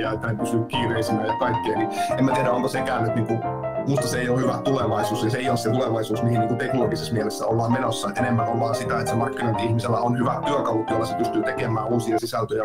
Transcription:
0.04 C2
0.38 A#3 C4 D4 D#4 F4
0.73 G1 G2 A#5
0.95 D5
1.06 A#3 C4 D4 D#4 F4 G5
1.29 A#5
1.40 F2 A5
1.54 A#5
1.65 A5
1.74 G3 A3 D#4 F4 G5
1.97 F5
2.09 C2 D#5
2.31 C5 D#5 A5
2.43 G3 A3 D#4 F4
2.76 F2 A3 C5 E5 G5
2.97 F5
3.08 F3 G3 A3 E4 E5
3.29 G5
3.42 C2 A4 C5 F5
3.63 E5
3.75 F3 G3 A3 E4 E5
3.97 F#4 A#4 D#5
4.11 D#2
4.43 F#3 C#4 D#4 C#5
4.66 F#4 C5 D#5
4.80 G#2
4.99 C5 G#5
5.03 D#5
5.13 G#3 A#3 C4 F#4
5.44 A#1 D5 F5
5.67 G4 E5
5.81 A#3 D4 G4
6.14 F1 F4 G4 D5
6.36 D5 F5
6.49 A#3 D4 G4
6.69 E5
6.80 D#2 G4 A#4 D#5
7.17 C#4 D#4 F4 G4
7.50 A#1 A#2
7.70 C#5 G5 A#5
7.83 C#4 D#4 F4 G4
8.17 G#2 C5 D#5 G5
8.38 C5 F5
8.52 G#3 C4 G4
8.73 G4 C5 D#5
8.86 D#2 G3
9.07 C5 D#5 G5
9.19 G#3 C4 G4
9.42 G#5
9.54 G2 D5 F5 A#5
9.88 G3 A#3 F4
10.21 C2 E3
10.43 D5 E5 A5
10.55 A#3 C4 D4 E4
10.88 F2 C5 E5 G5
11.10 F5
11.21 A3 E4 F4 G4 F5
11.43 G4 A4 E5
11.57 C2
11.90 A3 E4 F4 G4
12.11 C5 F5

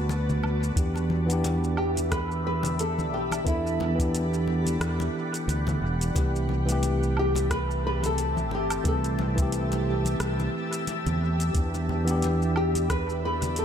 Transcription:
Already playing: D2 D3 A3 B3 F#4 A4 B4 D5 A5
0.09 muted conga, shaker
0.29 low conga, shaker
0.43 high conga, low woodblock
0.63 shaker
0.75 E2 E3 B3 D4 G4 D5 E5 B5, kick, closed hi-hat, shaker
0.96 muted conga, shaker
1.10 high conga
1.27 E3 B3, closed hi-hat
1.31 D4 G4, shaker
1.44 closed hi-hat, muted conga, shaker
1.64 shaker
1.77 G4, low woodblock
1.97 closed hi-hat, high conga, shaker
2.11 B4, kick, cross-stick, closed hi-hat, muted conga, shaker
2.31 shaker
2.47 B4
2.63 closed hi-hat, muted conga, low conga, shaker
2.79 A4, closed hi-hat, shaker
2.99 high conga, shaker
3.12 B1 G4
3.32 closed hi-hat, muted conga, low woodblock, shaker
3.44 E2 E3 B3 D4 E4 A4 F#5, kick, closed hi-hat, shaker
3.67 shaker
3.80 muted conga, high conga
3.96 E3 B3, kick
4.00 D4 G4, closed hi-hat, shaker
4.15 closed hi-hat, shaker
4.34 shaker
4.48 muted conga
4.66 closed hi-hat, high conga, shaker
4.80 E2, cross-stick, closed hi-hat, shaker
5.00 muted conga, shaker
5.34 closed hi-hat, shaker
5.48 D2, closed hi-hat, shaker
5.67 muted conga, high conga, low conga, shaker
5.82 E1
6.01 closed hi-hat, shaker
6.14 C2 E3 A3 C4 G4 E5 A5, kick, closed hi-hat, muted conga, shaker
6.36 shaker
6.49 high conga
6.66 E3 A3, closed hi-hat, shaker
6.70 C4 G4
6.83 closed hi-hat, muted conga, shaker
7.03 shaker
7.17 G4, low woodblock
7.35 closed hi-hat, muted conga, high conga, shaker
7.51 B4, kick, cross-stick, closed hi-hat, shaker
7.71 shaker
7.87 B4
8.03 A4, closed hi-hat, muted conga, low conga, shaker
8.18 closed hi-hat, shaker
8.37 high conga, shaker
8.51 G1 G4, muted conga
8.70 closed hi-hat, low woodblock, shaker
8.84 C2 E3 A3 C4 A4, kick, closed hi-hat, shaker
8.88 A4
9.04 closed hi-hat, shaker
9.19 muted conga, high conga
9.35 E3 A3, kick, closed hi-hat, shaker
9.40 C4 G4
9.52 closed hi-hat, shaker
9.72 closed hi-hat, muted conga, shaker
10.05 closed hi-hat, high conga, shaker
10.20 C2, cross-stick, closed hi-hat, shaker
10.40 muted conga, shaker
10.73 closed hi-hat, shaker
10.87 closed hi-hat, muted conga, shaker
11.06 E2, closed hi-hat, high conga, low conga, shaker
11.40 closed hi-hat, shaker
11.54 E2 E3 B3 D4 G4 D5 B5, kick, closed hi-hat, shaker
11.74 muted conga, shaker
11.89 high conga
12.05 E3 B3 D4, closed hi-hat, shaker
12.11 G4
12.22 closed hi-hat, muted conga, shaker
12.42 shaker
12.56 G4, low woodblock
12.75 closed hi-hat, high conga, shaker
12.90 B4, kick, cross-stick, closed hi-hat, muted conga, shaker
13.10 shaker
13.25 B4
13.42 closed hi-hat, muted conga, low conga, shaker
13.56 A4, closed hi-hat, shaker

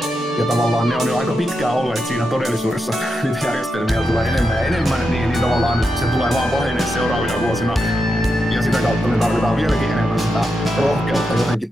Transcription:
Already playing: E3 D4 D5
0.02 D3 A3 F#4 A4 D5, closed hi-hat
0.50 E3, closed hi-hat
0.99 A3 A4, closed hi-hat
1.48 F#4 C#5, closed hi-hat
1.96 D4 D5, closed hi-hat
2.45 A3, closed hi-hat
2.92 F#4 E5, closed hi-hat
3.41 D4 D5, closed hi-hat
3.88 E1 E3 B3 D4 G4 G5, kick, closed hi-hat
4.38 E3 E5, kick, closed hi-hat
4.86 B3 B4, snare, closed hi-hat
5.34 G4 F#5, closed hi-hat
5.82 D4 D5 G5, kick, closed hi-hat
6.31 B3 B4, closed hi-hat
6.79 G4, snare, closed hi-hat
7.28 D4 B4, closed hi-hat
7.76 A1 A2 A3 A4 A5, kick, closed hi-hat
8.24 D3, kick, closed hi-hat
8.73 A3 A4, snare, closed hi-hat
9.21 E4 C#5, closed hi-hat
9.69 D4 D5, kick, snare
10.17 A3, snare
10.41 snare
10.65 E4 E5, snare
11.14 D4 D5, snare
11.38 snare

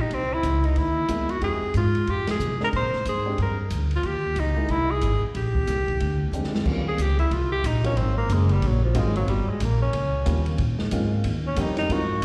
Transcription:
0.01 D#4
0.10 C2 C4, kick, ride
0.34 E4
0.43 C#2, kick, hi-hat pedal, ride
0.64 D#4, ride
0.76 D#2 E4, kick, ride
1.08 E2 G#3 A#3 D#4 E4, kick, hi-hat pedal, ride
1.29 F#4, ride
1.41 F2 G#3 C4 D#4 G4 G#4, kick, ride
1.61 muted upright bass stroke
1.74 G#2 F4, kick, hi-hat pedal, ride
1.95 ride
2.07 F2 G4, kick, ride
2.27 G#4, snare, ride
2.39 C3, hi-hat pedal
2.60 G#3 C4 D4 A#4, snare
2.64 A#4
2.73 A#2 C5, kick, ride
2.93 snare
3.05 G#2 G#4, kick, hi-hat pedal, ride
3.25 G#3 C4 D4 G4
3.38 G2, kick, ride
3.43 A#4
3.70 D2, kick, hi-hat pedal, ride
3.91 ride
3.96 F4
4.03 D#2 G4, kick, ride
4.36 C#2 D#4, kick, hi-hat pedal, ride
4.56 G#3 A#3 D#4 E4
4.68 C2 E4, kick, ride
4.91 G#4
5.01 G#1, kick, hi-hat pedal, ride
5.22 muted upright bass stroke
5.35 A#1 G4, kick, ride
5.55 kick
5.67 C2, kick, snare, hi-hat pedal, ride
5.88 kick, ride
6.00 D2, kick, ride
6.32 F2 G#3 C4 D4 G4, hi-hat pedal
6.44 snare
6.55 snare
6.65 D#2 G3 A#3 C4 C#4 F4, kick, crash
6.88 G#4
6.98 C#2 G4, kick, hi-hat pedal, ride
7.19 E4, ride
7.31 C2 F4, kick, ride
7.52 G4
7.64 A#1 D#4, kick, hi-hat pedal, ride
7.84 F#3 A#3 C4 C#4 D#4 F4, ride
7.97 G#1 C4, kick, ride
8.18 A#3
8.29 F#1, kick, hi-hat pedal, ride
8.33 G#3
8.49 G3, ride
8.62 A#1, kick, ride
8.67 F#3
8.84 F3
8.95 G#1 F#3 G#3 A#3 C4 D#4 F4, kick, hi-hat pedal, ride
9.16 F#3, ride
9.28 G1 G3, kick, ride
9.47 G#3, muted upright bass stroke
9.60 A#1 A#3, kick, hi-hat pedal, ride
9.82 C#4
9.93 C#2, kick, ride
10.26 D#2 G3 A#3 C4 C#4 F4, kick, hi-hat pedal, ride
10.46 ride
10.58 A#2, kick, ride
10.79 snare
10.91 G#2 G#3 A#3 C4 C#4 F4, kick, hi-hat pedal, ride
11.24 D#2, kick, ride
11.47 C#4
11.56 F2 G3 A#3 C4 C#4 D#4 G4, kick, hi-hat pedal, ride
11.77 D#4, snare, ride
11.89 G#2 F#3 A#3 C4 D#4 F4 F#4, kick, ride

